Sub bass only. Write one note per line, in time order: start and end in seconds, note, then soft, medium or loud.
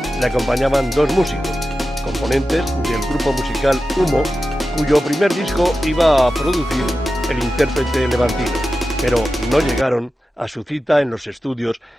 0.04 0.91 D#1 loud
0.92 1.29 D#1 medium
1.27 1.43 G#1 medium
1.45 2.16 D#1 medium
2.15 2.66 A#1 medium
2.67 2.83 C#2 medium
2.85 3.71 D#1 medium
3.72 4.09 D#1 medium
4.08 4.23 G#1 medium
4.25 4.94 D#1 medium
5.48 5.64 F#1 loud
5.66 6.52 F#1 loud
6.53 6.90 F#1 medium
6.89 7.04 B1 medium
7.06 7.78 F#1 loud
7.76 8.27 C#2 medium
8.29 8.45 E1 medium
8.46 9.33 F#1 loud
9.34 9.70 F#1 medium
9.69 9.81 B1 medium